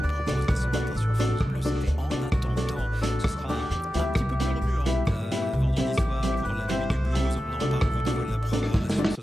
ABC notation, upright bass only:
X:1
M:4/4
L:1/8
Q:"Swing" 1/4=131
K:Dmix
V:1 name="Upright bass" clef=bass
D,, C,, B,,,2 A,,,2 C,,2 | D,, C,, B,,,2 A,,,2 D,,2 | E,, D,, C,,2 B,,,2 G,,2 | C,, B,,, A,,,2 G,,,2 C,,2 |
D,, C,, B,,,2 A,,,2 F,,,2 |]